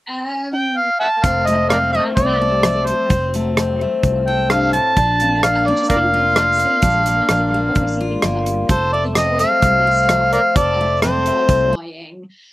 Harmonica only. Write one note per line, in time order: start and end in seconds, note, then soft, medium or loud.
0.54 0.78 G5 medium
0.77 1.00 F5 medium
1.00 1.09 E5 medium
1.00 1.06 F#5 medium
1.00 1.25 A5 medium
1.24 1.48 F5 medium
1.46 1.68 D#5 medium
1.69 1.77 A#4 soft
1.69 1.77 D5 soft
1.69 1.92 F5 medium
1.92 2.03 D#5 medium
2.16 2.88 D5 medium
2.86 3.34 C5 medium
4.27 4.49 G5 medium
4.50 4.72 F5 medium
4.73 5.39 A5 loud
5.43 5.68 F5 medium
5.67 5.89 D5 medium
5.90 5.96 A#4 medium
5.90 5.98 D5 medium
5.90 8.19 F5 medium
8.70 8.92 C5 medium
8.93 9.03 D5 medium
9.16 9.38 D#5 medium
9.40 10.29 F5 medium
10.33 10.41 A#4 medium
10.33 10.39 D5 medium
10.33 10.57 F5 medium
10.56 11.02 D5 medium
11.02 11.76 C5 medium